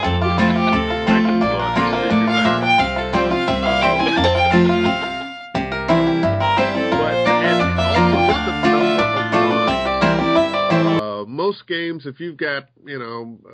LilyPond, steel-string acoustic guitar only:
\new Staff \with { instrumentName = "Steel-string acoustic guitar" } { \time 4/4 \key c \mixolydian \tempo 4 = 174 << { r4 <f a c' f'>4 r4 <f a c' f'>4 | r4 <d bes c' f'>4 r2 | r4 <f g c' f'>8 <c' f'>8 r4 <e g c' e'>8 <c' e'>8 | r4 <f a c' f'>4 r2 |
r4 <e g c' e'>4 r4 <e g c' e'>8 <c' e'>8 | r4 <f bes d' f'>4 r4 <f bes d' f'>8 <d' f'>8 | r4 <d a d' f'>4 r4 <d a d' f'>8 <d' f'>8 | r4 <e g c' e'>8 <c' e'>8 r4 <e g c' e'>4 | } \\ { f,2 c2 | bes,2 a4 bes,4 | c2 c2 | f,2 c4 r4 |
c2 g,2 | bes,2 f,2 | d2 a,2 | c2 g,2 | } >> }